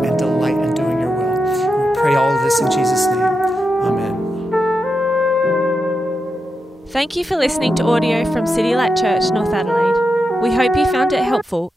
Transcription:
0, 0, Header, 1, 3, 480
1, 0, Start_track
1, 0, Tempo, 950872
1, 21, Time_signature, 4, 2, 24, 8
1, 5762, End_track
2, 0, Start_track
2, 0, Title_t, "Flugelhorn"
2, 0, Program_c, 0, 56
2, 0, Note_on_c, 0, 64, 62
2, 44, Note_on_c, 0, 63, 77
2, 51, Note_off_c, 0, 64, 0
2, 384, Note_on_c, 0, 64, 74
2, 392, Note_off_c, 0, 63, 0
2, 533, Note_on_c, 0, 66, 76
2, 540, Note_off_c, 0, 64, 0
2, 848, Note_on_c, 0, 68, 73
2, 855, Note_off_c, 0, 66, 0
2, 989, Note_off_c, 0, 68, 0
2, 992, Note_on_c, 0, 70, 82
2, 1323, Note_on_c, 0, 66, 82
2, 1331, Note_off_c, 0, 70, 0
2, 1802, Note_on_c, 0, 67, 86
2, 1810, Note_off_c, 0, 66, 0
2, 2091, Note_off_c, 0, 67, 0
2, 2284, Note_on_c, 0, 69, 91
2, 2441, Note_on_c, 0, 72, 89
2, 2449, Note_off_c, 0, 69, 0
2, 3394, Note_off_c, 0, 72, 0
2, 3740, Note_on_c, 0, 63, 57
2, 3869, Note_off_c, 0, 63, 0
2, 3895, Note_on_c, 0, 63, 70
2, 4230, Note_on_c, 0, 64, 70
2, 4237, Note_off_c, 0, 63, 0
2, 4394, Note_on_c, 0, 66, 70
2, 4402, Note_off_c, 0, 64, 0
2, 4727, Note_on_c, 0, 68, 65
2, 4735, Note_off_c, 0, 66, 0
2, 4852, Note_off_c, 0, 68, 0
2, 4882, Note_on_c, 0, 70, 82
2, 5200, Note_on_c, 0, 66, 83
2, 5208, Note_off_c, 0, 70, 0
2, 5657, Note_off_c, 0, 66, 0
2, 5679, Note_on_c, 0, 68, 83
2, 5762, Note_off_c, 0, 68, 0
2, 5762, End_track
3, 0, Start_track
3, 0, Title_t, "Grand piano"
3, 0, Program_c, 1, 0
3, 0, Control_c, 1, 64, 127
3, 0, Note_on_c, 1, 37, 51
3, 2, Note_on_c, 1, 49, 49
3, 13, Note_on_c, 1, 52, 46
3, 27, Control_c, 1, 64, 0
3, 28, Note_on_c, 1, 59, 46
3, 42, Note_on_c, 1, 75, 54
3, 109, Control_c, 1, 64, 127
3, 1304, Note_on_c, 1, 63, 38
3, 1311, Note_on_c, 1, 56, 34
3, 1312, Note_on_c, 1, 61, 31
3, 1318, Note_on_c, 1, 64, 43
3, 1926, Note_off_c, 1, 37, 0
3, 1934, Note_off_c, 1, 49, 0
3, 1934, Note_on_c, 1, 41, 42
3, 1938, Note_on_c, 1, 51, 46
3, 1940, Note_off_c, 1, 52, 0
3, 1940, Note_off_c, 1, 63, 0
3, 1942, Note_on_c, 1, 55, 44
3, 1944, Note_off_c, 1, 56, 0
3, 1944, Note_off_c, 1, 61, 0
3, 1947, Note_off_c, 1, 64, 0
3, 1948, Note_off_c, 1, 59, 0
3, 1951, Control_c, 1, 64, 0
3, 1951, Note_on_c, 1, 57, 46
3, 1954, Note_off_c, 1, 75, 0
3, 1958, Note_on_c, 1, 65, 47
3, 2034, Control_c, 1, 64, 127
3, 2735, Note_off_c, 1, 51, 0
3, 2743, Note_off_c, 1, 55, 0
3, 2743, Note_on_c, 1, 51, 35
3, 2748, Note_on_c, 1, 53, 32
3, 2750, Note_on_c, 1, 55, 31
3, 2758, Note_on_c, 1, 63, 43
3, 3839, Note_on_c, 1, 40, 50
3, 3853, Note_on_c, 1, 52, 47
3, 3860, Note_off_c, 1, 51, 0
3, 3861, Note_off_c, 1, 41, 0
3, 3863, Note_off_c, 1, 53, 0
3, 3864, Note_off_c, 1, 55, 0
3, 3864, Note_on_c, 1, 56, 47
3, 3868, Note_off_c, 1, 63, 0
3, 3869, Note_off_c, 1, 57, 0
3, 3873, Note_off_c, 1, 65, 0
3, 3873, Control_c, 1, 64, 0
3, 3875, Note_on_c, 1, 61, 48
3, 3892, Note_on_c, 1, 66, 54
3, 3946, Control_c, 1, 64, 127
3, 4638, Note_off_c, 1, 52, 0
3, 4646, Note_on_c, 1, 52, 35
3, 4655, Note_on_c, 1, 54, 29
3, 4659, Note_on_c, 1, 59, 31
3, 4661, Note_on_c, 1, 64, 40
3, 5762, Note_off_c, 1, 40, 0
3, 5762, Note_off_c, 1, 52, 0
3, 5762, Note_off_c, 1, 54, 0
3, 5762, Note_off_c, 1, 56, 0
3, 5762, Note_off_c, 1, 59, 0
3, 5762, Note_off_c, 1, 61, 0
3, 5762, Note_off_c, 1, 64, 0
3, 5762, Note_off_c, 1, 66, 0
3, 5762, End_track
0, 0, End_of_file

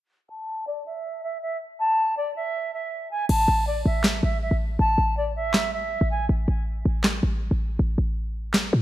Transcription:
0, 0, Header, 1, 4, 480
1, 0, Start_track
1, 0, Tempo, 375000
1, 375, Time_signature, 4, 2, 24, 8
1, 11286, End_track
2, 0, Start_track
2, 0, Title_t, "Flute"
2, 0, Program_c, 0, 73
2, 373, Note_on_c, 0, 81, 103
2, 825, Note_off_c, 0, 81, 0
2, 855, Note_on_c, 0, 74, 82
2, 1040, Note_off_c, 0, 74, 0
2, 1094, Note_on_c, 0, 76, 83
2, 1545, Note_off_c, 0, 76, 0
2, 1574, Note_on_c, 0, 76, 84
2, 1759, Note_off_c, 0, 76, 0
2, 1814, Note_on_c, 0, 76, 84
2, 2000, Note_off_c, 0, 76, 0
2, 2294, Note_on_c, 0, 81, 109
2, 2745, Note_off_c, 0, 81, 0
2, 2774, Note_on_c, 0, 74, 92
2, 2959, Note_off_c, 0, 74, 0
2, 3018, Note_on_c, 0, 76, 85
2, 3468, Note_off_c, 0, 76, 0
2, 3495, Note_on_c, 0, 76, 78
2, 3946, Note_off_c, 0, 76, 0
2, 3974, Note_on_c, 0, 80, 82
2, 4160, Note_off_c, 0, 80, 0
2, 4214, Note_on_c, 0, 81, 106
2, 4665, Note_off_c, 0, 81, 0
2, 4694, Note_on_c, 0, 74, 86
2, 4880, Note_off_c, 0, 74, 0
2, 4934, Note_on_c, 0, 76, 84
2, 5385, Note_off_c, 0, 76, 0
2, 5415, Note_on_c, 0, 76, 79
2, 5600, Note_off_c, 0, 76, 0
2, 5653, Note_on_c, 0, 76, 78
2, 5839, Note_off_c, 0, 76, 0
2, 6136, Note_on_c, 0, 81, 106
2, 6587, Note_off_c, 0, 81, 0
2, 6615, Note_on_c, 0, 74, 98
2, 6800, Note_off_c, 0, 74, 0
2, 6854, Note_on_c, 0, 76, 89
2, 7305, Note_off_c, 0, 76, 0
2, 7334, Note_on_c, 0, 76, 83
2, 7785, Note_off_c, 0, 76, 0
2, 7815, Note_on_c, 0, 80, 76
2, 8000, Note_off_c, 0, 80, 0
2, 11286, End_track
3, 0, Start_track
3, 0, Title_t, "808-style bass"
3, 0, Program_c, 1, 38
3, 4215, Note_on_c, 1, 33, 111
3, 4445, Note_off_c, 1, 33, 0
3, 4455, Note_on_c, 1, 33, 102
3, 4916, Note_off_c, 1, 33, 0
3, 4935, Note_on_c, 1, 33, 105
3, 5396, Note_off_c, 1, 33, 0
3, 5415, Note_on_c, 1, 33, 107
3, 5760, Note_off_c, 1, 33, 0
3, 5775, Note_on_c, 1, 33, 101
3, 6120, Note_off_c, 1, 33, 0
3, 6134, Note_on_c, 1, 33, 115
3, 6365, Note_off_c, 1, 33, 0
3, 6374, Note_on_c, 1, 33, 102
3, 7643, Note_off_c, 1, 33, 0
3, 7695, Note_on_c, 1, 33, 97
3, 8040, Note_off_c, 1, 33, 0
3, 8054, Note_on_c, 1, 33, 112
3, 8285, Note_off_c, 1, 33, 0
3, 8294, Note_on_c, 1, 33, 103
3, 8755, Note_off_c, 1, 33, 0
3, 8774, Note_on_c, 1, 33, 102
3, 9235, Note_off_c, 1, 33, 0
3, 9255, Note_on_c, 1, 33, 104
3, 9600, Note_off_c, 1, 33, 0
3, 9614, Note_on_c, 1, 33, 100
3, 9960, Note_off_c, 1, 33, 0
3, 9975, Note_on_c, 1, 33, 113
3, 10205, Note_off_c, 1, 33, 0
3, 10215, Note_on_c, 1, 33, 104
3, 11137, Note_off_c, 1, 33, 0
3, 11174, Note_on_c, 1, 45, 104
3, 11286, Note_off_c, 1, 45, 0
3, 11286, End_track
4, 0, Start_track
4, 0, Title_t, "Drums"
4, 4215, Note_on_c, 9, 49, 93
4, 4343, Note_off_c, 9, 49, 0
4, 5167, Note_on_c, 9, 39, 91
4, 5174, Note_on_c, 9, 38, 115
4, 5295, Note_off_c, 9, 39, 0
4, 5302, Note_off_c, 9, 38, 0
4, 7088, Note_on_c, 9, 39, 90
4, 7094, Note_on_c, 9, 38, 111
4, 7216, Note_off_c, 9, 39, 0
4, 7222, Note_off_c, 9, 38, 0
4, 9008, Note_on_c, 9, 39, 92
4, 9014, Note_on_c, 9, 38, 114
4, 9136, Note_off_c, 9, 39, 0
4, 9142, Note_off_c, 9, 38, 0
4, 10928, Note_on_c, 9, 39, 91
4, 10934, Note_on_c, 9, 38, 114
4, 11056, Note_off_c, 9, 39, 0
4, 11062, Note_off_c, 9, 38, 0
4, 11286, End_track
0, 0, End_of_file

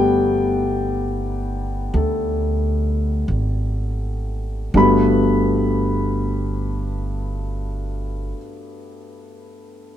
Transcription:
0, 0, Header, 1, 3, 480
1, 0, Start_track
1, 0, Key_signature, 1, "major"
1, 0, Tempo, 1132075
1, 318, Tempo, 1204819
1, 798, Tempo, 1324503
1, 1278, Tempo, 1463415
1, 1758, Time_signature, 4, 2, 24, 8
1, 1758, Tempo, 1518987
1, 3409, End_track
2, 0, Start_track
2, 0, Title_t, "Grand piano"
2, 0, Program_c, 0, 0
2, 0, Control_c, 0, 64, 127
2, 0, Note_on_c, 0, 55, 49
2, 0, Note_on_c, 0, 57, 43
2, 0, Note_on_c, 0, 59, 42
2, 0, Note_on_c, 0, 67, 50
2, 0, Note_on_c, 0, 74, 73
2, 0, Note_on_c, 0, 76, 73
2, 0, Note_on_c, 0, 79, 84
2, 786, Note_off_c, 0, 57, 0
2, 792, Note_on_c, 0, 57, 37
2, 804, Note_on_c, 0, 69, 41
2, 1268, Note_off_c, 0, 79, 0
2, 1756, Note_off_c, 0, 55, 0
2, 1756, Note_off_c, 0, 57, 0
2, 1759, Note_off_c, 0, 59, 0
2, 1760, Note_on_c, 0, 43, 52
2, 1761, Note_off_c, 0, 69, 0
2, 1762, Note_on_c, 0, 55, 44
2, 1762, Note_on_c, 0, 57, 47
2, 1763, Note_off_c, 0, 67, 0
2, 1763, Note_off_c, 0, 74, 0
2, 1763, Control_c, 0, 64, 0
2, 1764, Note_on_c, 0, 59, 49
2, 1765, Note_off_c, 0, 76, 0
2, 1768, Note_on_c, 0, 66, 56
2, 1768, Note_on_c, 0, 83, 73
2, 1822, Control_c, 0, 64, 127
2, 2899, Note_off_c, 0, 83, 0
2, 2903, Note_off_c, 0, 43, 0
2, 2906, Note_off_c, 0, 55, 0
2, 2906, Note_off_c, 0, 57, 0
2, 2908, Note_off_c, 0, 59, 0
2, 2912, Note_off_c, 0, 66, 0
2, 3409, End_track
3, 0, Start_track
3, 0, Title_t, "Upright bass"
3, 0, Program_c, 1, 32
3, 0, Note_on_c, 1, 31, 73
3, 779, Note_off_c, 1, 31, 0
3, 791, Note_on_c, 1, 38, 70
3, 1260, Note_off_c, 1, 38, 0
3, 1278, Note_on_c, 1, 32, 60
3, 1746, Note_off_c, 1, 32, 0
3, 1757, Note_on_c, 1, 31, 75
3, 2888, Note_off_c, 1, 31, 0
3, 3409, End_track
0, 0, End_of_file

